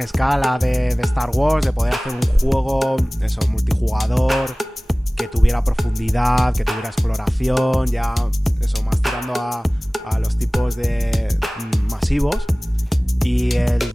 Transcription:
0.01 shaker
0.14 G1, kick, shaker
0.31 shaker
0.44 cross-stick, closed hi-hat, shaker
0.61 A1, shaker
0.74 shaker
0.90 shaker
1.03 kick, cross-stick, closed hi-hat, shaker
1.20 shaker
1.33 G1, shaker
1.50 shaker
1.63 kick, closed hi-hat, shaker
1.79 G1, shaker
1.92 cross-stick, clap, shaker
2.09 shaker
2.22 kick, closed hi-hat, shaker
2.39 shaker
2.52 G1, kick, shaker
2.69 shaker
2.82 cross-stick, closed hi-hat, shaker
2.98 A1, kick, shaker
3.12 shaker
3.28 shaker
3.41 B1, kick, closed hi-hat, shaker
3.58 shaker
3.71 kick, shaker
3.87 shaker
4.00 closed hi-hat, shaker
4.17 kick, shaker
4.30 cross-stick, clap, shaker
4.47 shaker
4.60 cross-stick, closed hi-hat, shaker
4.77 shaker
4.90 E1, kick, shaker
5.06 shaker
5.19 cross-stick, closed hi-hat, shaker
5.36 F#1, shaker
5.49 shaker
5.66 shaker
5.79 kick, cross-stick, closed hi-hat, shaker
5.96 shaker
6.08 E1, shaker
6.25 shaker
6.38 kick, closed hi-hat, shaker
6.55 E1, shaker
6.68 cross-stick, clap, shaker
6.85 shaker
6.98 kick, closed hi-hat, shaker
7.14 shaker
7.27 E1, kick, shaker
7.44 shaker
7.57 cross-stick, closed hi-hat, shaker
7.74 F#1, kick, shaker
7.87 shaker
8.03 shaker
8.16 G1, closed hi-hat, shaker
8.33 shaker
8.46 kick, shaker
8.63 shaker
8.76 closed hi-hat, shaker
8.92 kick, shaker
9.05 cross-stick, clap, shaker
9.22 shaker
9.35 cross-stick, closed hi-hat, shaker
9.52 shaker
9.65 G1, kick, shaker
9.82 shaker
9.94 cross-stick, closed hi-hat, shaker
10.11 A1, shaker
10.24 shaker
10.41 shaker
10.54 kick, cross-stick, closed hi-hat, shaker
10.71 shaker
10.84 G1, shaker
11.00 shaker
11.13 kick, closed hi-hat, shaker
11.30 G1, shaker
11.43 cross-stick, clap, shaker
11.60 shaker
11.73 kick, closed hi-hat, shaker
11.89 shaker
12.03 G1, kick, shaker
12.19 shaker
12.32 cross-stick, closed hi-hat, shaker
12.49 A1, kick, shaker
12.62 shaker
12.79 shaker
12.92 B1, kick, closed hi-hat, shaker
13.09 shaker
13.21 kick, shaker
13.38 shaker
13.51 closed hi-hat, shaker
13.68 kick, shaker
13.81 snare, shaker

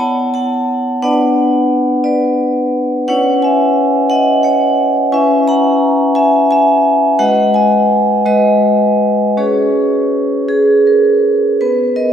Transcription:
0.00 B3 E4 C#5 F#5 A5
0.34 F#5 A5
1.02 B3 D4 B4 D5 F#5
2.04 B4 D5
3.08 C#4 E4 B4 C#5 F#5
3.42 E5 G#5
4.10 D#5 F#5
4.43 C#5 F#5
5.12 C#4 E4 B4 E5 G#5
5.48 F#5 A#5
6.15 E5 G#5
6.51 E5 G#5
7.19 G#3 F#4 B4 D#5 F#5
7.54 D#5 G#5
8.25 G#3 F#4 B4 D#5
9.37 C#4 F#4 G#4 B4 C#5
10.49 G#4
10.87 A#4
11.61 B3 B4
11.96 A#4 D#5

